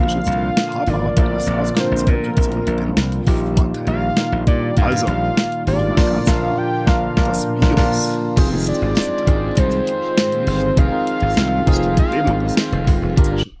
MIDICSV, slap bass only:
0, 0, Header, 1, 2, 480
1, 0, Start_track
1, 0, Tempo, 600000
1, 938, Time_signature, 4, 2, 24, 8
1, 10745, End_track
2, 0, Start_track
2, 0, Title_t, "Slap bass"
2, 0, Program_c, 0, 36
2, 0, Note_on_c, 0, 34, 87
2, 158, Note_off_c, 0, 34, 0
2, 214, Note_on_c, 0, 36, 79
2, 395, Note_off_c, 0, 36, 0
2, 696, Note_on_c, 0, 32, 86
2, 877, Note_off_c, 0, 32, 0
2, 936, Note_on_c, 0, 34, 99
2, 1117, Note_off_c, 0, 34, 0
2, 1173, Note_on_c, 0, 34, 92
2, 1355, Note_off_c, 0, 34, 0
2, 1532, Note_on_c, 0, 34, 85
2, 1625, Note_off_c, 0, 34, 0
2, 1655, Note_on_c, 0, 46, 92
2, 1836, Note_off_c, 0, 46, 0
2, 1896, Note_on_c, 0, 34, 97
2, 2077, Note_off_c, 0, 34, 0
2, 2135, Note_on_c, 0, 34, 91
2, 2316, Note_off_c, 0, 34, 0
2, 2375, Note_on_c, 0, 36, 88
2, 2556, Note_off_c, 0, 36, 0
2, 2615, Note_on_c, 0, 34, 92
2, 2976, Note_off_c, 0, 34, 0
2, 3096, Note_on_c, 0, 34, 92
2, 3277, Note_off_c, 0, 34, 0
2, 3458, Note_on_c, 0, 34, 97
2, 3548, Note_off_c, 0, 34, 0
2, 3576, Note_on_c, 0, 46, 99
2, 3757, Note_off_c, 0, 46, 0
2, 3817, Note_on_c, 0, 43, 91
2, 3997, Note_off_c, 0, 43, 0
2, 4057, Note_on_c, 0, 34, 82
2, 4238, Note_off_c, 0, 34, 0
2, 4536, Note_on_c, 0, 32, 89
2, 4717, Note_off_c, 0, 32, 0
2, 4778, Note_on_c, 0, 34, 97
2, 4941, Note_off_c, 0, 34, 0
2, 5016, Note_on_c, 0, 34, 102
2, 5180, Note_off_c, 0, 34, 0
2, 5497, Note_on_c, 0, 34, 101
2, 5661, Note_off_c, 0, 34, 0
2, 5737, Note_on_c, 0, 34, 102
2, 5901, Note_off_c, 0, 34, 0
2, 6097, Note_on_c, 0, 34, 110
2, 6199, Note_off_c, 0, 34, 0
2, 6217, Note_on_c, 0, 34, 102
2, 6381, Note_off_c, 0, 34, 0
2, 6697, Note_on_c, 0, 29, 111
2, 6968, Note_off_c, 0, 29, 0
2, 7053, Note_on_c, 0, 32, 85
2, 7145, Note_off_c, 0, 32, 0
2, 7417, Note_on_c, 0, 32, 94
2, 7597, Note_off_c, 0, 32, 0
2, 7657, Note_on_c, 0, 36, 91
2, 7838, Note_off_c, 0, 36, 0
2, 8376, Note_on_c, 0, 31, 90
2, 8557, Note_off_c, 0, 31, 0
2, 8618, Note_on_c, 0, 29, 97
2, 8708, Note_off_c, 0, 29, 0
2, 8975, Note_on_c, 0, 32, 76
2, 9066, Note_off_c, 0, 32, 0
2, 9096, Note_on_c, 0, 36, 97
2, 9277, Note_off_c, 0, 36, 0
2, 9337, Note_on_c, 0, 29, 85
2, 9607, Note_off_c, 0, 29, 0
2, 9815, Note_on_c, 0, 32, 88
2, 9996, Note_off_c, 0, 32, 0
2, 10177, Note_on_c, 0, 29, 81
2, 10267, Note_off_c, 0, 29, 0
2, 10299, Note_on_c, 0, 31, 99
2, 10388, Note_off_c, 0, 31, 0
2, 10415, Note_on_c, 0, 29, 94
2, 10506, Note_off_c, 0, 29, 0
2, 10539, Note_on_c, 0, 31, 105
2, 10745, Note_off_c, 0, 31, 0
2, 10745, End_track
0, 0, End_of_file